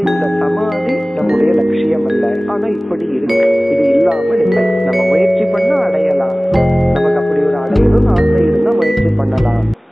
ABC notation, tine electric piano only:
X:1
M:4/4
L:1/8
Q:"Swing 16ths" 1/4=74
K:Ablyd
V:1 name="Tine electric piano"
[F,CEAg]3 [A,_CE_GB]4- [A,CEGB] | [B,FAB_d]3 [_G,_GA=A_f]4- [G,G_A=Af] | [F,FAeg]3 [A,_CE_GB]4- [A,CEGB] |]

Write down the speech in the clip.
இந்த சமாதி நம்முடைய லட்சியம் அல்ல. ஆனா இப்படி இருக்கு. இது இல்லாமல் இல்லை. நம்ம முயற்சி பண்ணா அடையலாம். நமக்கு அப்படி ஒரு அடையணும்னு ஆசை இருந்தா முயற்சி பண்ணலாம்.